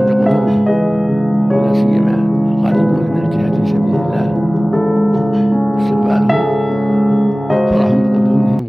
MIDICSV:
0, 0, Header, 1, 2, 480
1, 0, Start_track
1, 0, Key_signature, 4, "minor"
1, 0, Tempo, 823045
1, 152, Time_signature, 6, 3, 24, 8
1, 1590, Tempo, 795756
1, 3990, Tempo, 814111
1, 5103, End_track
2, 0, Start_track
2, 0, Title_t, "Grand piano"
2, 0, Program_c, 0, 0
2, 0, Control_c, 0, 64, 127
2, 0, Note_on_c, 0, 37, 45
2, 0, Note_on_c, 0, 44, 38
2, 0, Note_on_c, 0, 49, 38
2, 0, Note_on_c, 0, 60, 37
2, 0, Note_on_c, 0, 72, 62
2, 0, Note_on_c, 0, 78, 73
2, 26, Note_off_c, 0, 44, 0
2, 26, Note_on_c, 0, 44, 36
2, 137, Note_off_c, 0, 37, 0
2, 141, Note_off_c, 0, 60, 0
2, 146, Note_off_c, 0, 44, 0
2, 146, Note_off_c, 0, 49, 0
2, 153, Note_on_c, 0, 76, 77
2, 158, Note_off_c, 0, 72, 0
2, 160, Note_off_c, 0, 78, 0
2, 160, Control_c, 0, 64, 0
2, 160, Note_on_c, 0, 37, 56
2, 161, Note_on_c, 0, 68, 55
2, 164, Note_on_c, 0, 71, 51
2, 259, Control_c, 0, 64, 127
2, 276, Note_on_c, 0, 44, 39
2, 387, Note_on_c, 0, 75, 72
2, 388, Note_off_c, 0, 68, 0
2, 389, Note_off_c, 0, 71, 0
2, 396, Note_on_c, 0, 68, 55
2, 398, Note_on_c, 0, 71, 57
2, 400, Note_on_c, 0, 52, 43
2, 402, Note_off_c, 0, 76, 0
2, 510, Note_off_c, 0, 44, 0
2, 519, Note_on_c, 0, 44, 43
2, 632, Note_on_c, 0, 49, 44
2, 754, Note_off_c, 0, 44, 0
2, 763, Note_on_c, 0, 44, 40
2, 850, Note_off_c, 0, 75, 0
2, 869, Note_off_c, 0, 37, 0
2, 876, Note_on_c, 0, 73, 71
2, 878, Note_on_c, 0, 37, 54
2, 884, Note_off_c, 0, 68, 0
2, 891, Note_on_c, 0, 64, 49
2, 893, Note_on_c, 0, 68, 50
2, 987, Note_off_c, 0, 44, 0
2, 996, Note_on_c, 0, 44, 42
2, 1095, Note_off_c, 0, 71, 0
2, 1108, Note_off_c, 0, 52, 0
2, 1117, Note_on_c, 0, 52, 45
2, 1225, Note_off_c, 0, 44, 0
2, 1233, Note_on_c, 0, 44, 38
2, 1342, Note_off_c, 0, 49, 0
2, 1351, Note_on_c, 0, 49, 43
2, 1465, Note_off_c, 0, 44, 0
2, 1474, Note_on_c, 0, 44, 43
2, 1565, Note_off_c, 0, 73, 0
2, 1572, Note_off_c, 0, 64, 0
2, 1574, Note_off_c, 0, 68, 0
2, 1580, Note_on_c, 0, 71, 64
2, 1582, Note_on_c, 0, 32, 56
2, 1598, Note_on_c, 0, 68, 44
2, 1599, Note_on_c, 0, 64, 49
2, 1695, Note_off_c, 0, 44, 0
2, 1704, Note_on_c, 0, 44, 43
2, 1812, Note_off_c, 0, 52, 0
2, 1821, Note_on_c, 0, 52, 46
2, 1940, Note_off_c, 0, 44, 0
2, 1949, Note_on_c, 0, 44, 46
2, 2061, Note_off_c, 0, 49, 0
2, 2070, Note_on_c, 0, 49, 42
2, 2105, Note_off_c, 0, 71, 0
2, 2184, Note_off_c, 0, 44, 0
2, 2193, Note_on_c, 0, 44, 39
2, 2291, Note_off_c, 0, 37, 0
2, 2296, Note_off_c, 0, 64, 0
2, 2296, Note_off_c, 0, 68, 0
2, 2315, Note_on_c, 0, 37, 61
2, 2421, Note_off_c, 0, 44, 0
2, 2430, Note_on_c, 0, 44, 45
2, 2551, Note_off_c, 0, 52, 0
2, 2560, Note_on_c, 0, 52, 45
2, 2674, Note_off_c, 0, 44, 0
2, 2683, Note_on_c, 0, 44, 41
2, 2787, Note_off_c, 0, 49, 0
2, 2796, Note_on_c, 0, 49, 47
2, 2798, Note_on_c, 0, 69, 71
2, 2800, Note_on_c, 0, 64, 51
2, 2911, Note_off_c, 0, 44, 0
2, 2920, Note_on_c, 0, 44, 43
2, 3007, Note_off_c, 0, 32, 0
2, 3013, Note_off_c, 0, 37, 0
2, 3022, Note_off_c, 0, 52, 0
2, 3027, Note_off_c, 0, 49, 0
2, 3033, Note_off_c, 0, 44, 0
2, 3042, Control_c, 0, 64, 0
2, 3045, Note_on_c, 0, 37, 57
2, 3148, Control_c, 0, 64, 127
2, 3159, Note_on_c, 0, 44, 40
2, 3275, Note_on_c, 0, 61, 46
2, 3381, Note_off_c, 0, 44, 0
2, 3390, Note_on_c, 0, 44, 49
2, 3505, Note_on_c, 0, 49, 50
2, 3619, Note_off_c, 0, 44, 0
2, 3628, Note_on_c, 0, 44, 43
2, 3726, Note_off_c, 0, 69, 0
2, 3727, Note_off_c, 0, 64, 0
2, 3738, Note_off_c, 0, 37, 0
2, 3742, Note_on_c, 0, 76, 92
2, 3747, Note_on_c, 0, 37, 59
2, 3757, Note_on_c, 0, 69, 64
2, 3758, Note_on_c, 0, 68, 62
2, 3857, Note_off_c, 0, 44, 0
2, 3866, Note_on_c, 0, 44, 45
2, 3974, Note_off_c, 0, 61, 0
2, 3983, Note_on_c, 0, 61, 46
2, 4089, Note_off_c, 0, 44, 0
2, 4098, Note_on_c, 0, 44, 46
2, 4211, Note_off_c, 0, 49, 0
2, 4220, Note_on_c, 0, 49, 49
2, 4326, Note_off_c, 0, 44, 0
2, 4335, Note_on_c, 0, 44, 44
2, 4440, Note_off_c, 0, 76, 0
2, 4444, Note_off_c, 0, 37, 0
2, 4447, Note_off_c, 0, 68, 0
2, 4447, Note_off_c, 0, 69, 0
2, 4449, Note_off_c, 0, 61, 0
2, 4455, Note_on_c, 0, 37, 61
2, 4456, Note_off_c, 0, 49, 0
2, 4457, Note_off_c, 0, 44, 0
2, 4458, Note_on_c, 0, 75, 76
2, 4467, Note_on_c, 0, 66, 55
2, 4470, Note_on_c, 0, 72, 57
2, 4475, Control_c, 0, 64, 0
2, 4580, Note_on_c, 0, 44, 40
2, 4596, Control_c, 0, 64, 127
2, 4700, Note_on_c, 0, 60, 42
2, 4812, Note_off_c, 0, 44, 0
2, 4820, Note_on_c, 0, 44, 48
2, 4948, Note_on_c, 0, 49, 43
2, 5057, Note_off_c, 0, 44, 0
2, 5066, Note_on_c, 0, 44, 40
2, 5103, Note_off_c, 0, 37, 0
2, 5103, Note_off_c, 0, 44, 0
2, 5103, Note_off_c, 0, 49, 0
2, 5103, Note_off_c, 0, 60, 0
2, 5103, Note_off_c, 0, 66, 0
2, 5103, Note_off_c, 0, 72, 0
2, 5103, Note_off_c, 0, 75, 0
2, 5103, End_track
0, 0, End_of_file